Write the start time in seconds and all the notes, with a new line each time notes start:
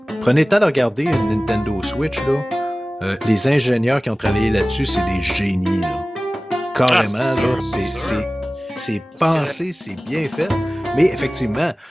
Already playing: C4
0.08 A3, riq, darbuka tek, frame drum
0.77 riq, darbuka tek, frame drum
0.96 riq, darbuka ka
1.06 F4
1.12 C2 E4, riq, frame drum, darbuka dum
1.48 F4, riq, darbuka tek, frame drum
1.83 C#4
2.16 C4, riq, darbuka tek, frame drum
2.51 F4, riq, darbuka ka
2.88 darbuka ka
3.21 F4, riq, darbuka tek, frame drum
3.91 riq, darbuka tek, frame drum
4.09 riq, darbuka ka
4.24 C2 G4, riq, darbuka dum, frame drum
4.60 A4, riq, darbuka tek, frame drum
4.88 E4
4.95 F4
5.30 riq, darbuka tek, frame drum
5.64 E4, riq, darbuka ka
5.82 F4
5.99 darbuka ka
6.15 G4
6.34 riq, darbuka tek, frame drum
6.42 G4
6.51 F4
7.03 riq, darbuka tek, frame drum
7.21 E4, riq, darbuka ka
7.35 C2 E4, riq, frame drum, darbuka dum
7.73 F4, riq, darbuka tek, frame drum
8.01 C4 C#4
8.08 C#4
8.43 riq, darbuka tek
8.69 C#4
8.76 C4, riq
9.11 riq, darbuka ka
9.46 riq, darbuka tek, frame drum
9.81 riq, darbuka tek
9.89 riq, darbuka ka
9.97 riq, darbuka tek
10.06 riq, darbuka ka
10.14 riq, darbuka tek, frame drum
10.24 riq, darbuka ka
10.32 riq, darbuka tek
10.41 riq, darbuka ka
10.49 C2 C3 E4, riq, darbuka dum, frame drum
10.84 F4, riq, darbuka tek, frame drum
11.19 C#4
11.54 riq, darbuka tek, frame drum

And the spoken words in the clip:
prenez le temps de regarder une Nintendo Switch, là. Euh, les ingénieurs qui ont travaillé là-dessus, c'est des génies, là. Carrément, Ah, là. C'est, c'est que- pensé, c'est bien fait. Mais effectivement,